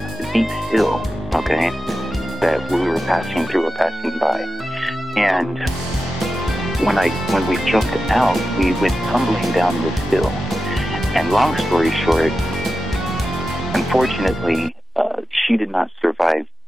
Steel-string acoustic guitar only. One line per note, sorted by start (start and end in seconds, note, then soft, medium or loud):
0.00 0.51 G#2 medium
0.00 0.76 G#3 medium
0.00 0.21 C4 medium
0.00 1.32 D#4 medium
0.23 1.32 C4 medium
0.50 1.04 D#3 medium
0.77 1.32 G#3 medium
1.05 1.32 D#3 medium
1.32 2.68 C3 medium
1.59 2.95 G3 medium
1.87 2.40 C4 medium
2.13 3.50 D#4 medium
2.42 3.51 C4 medium
2.69 3.22 C3 medium
2.96 3.50 G3 medium
3.23 3.51 C3 medium
3.51 4.59 A2 medium
3.78 4.59 A3 medium
4.05 4.59 C#4 medium
4.32 4.59 E4 medium
4.59 4.85 C3 medium
4.86 5.39 C3 medium
5.13 5.67 G3 medium
5.40 5.67 C3 medium
14.27 14.53 A#2 medium
14.27 14.53 F3 medium
14.27 14.53 A#3 medium
14.55 14.69 A#2 medium
14.55 14.69 F3 medium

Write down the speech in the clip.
a deep hill, okay, that we were passing through or passing by. And when I when we jumped out, we went tumbling down this hill. And long story short, unfortunately, uh, she did not survive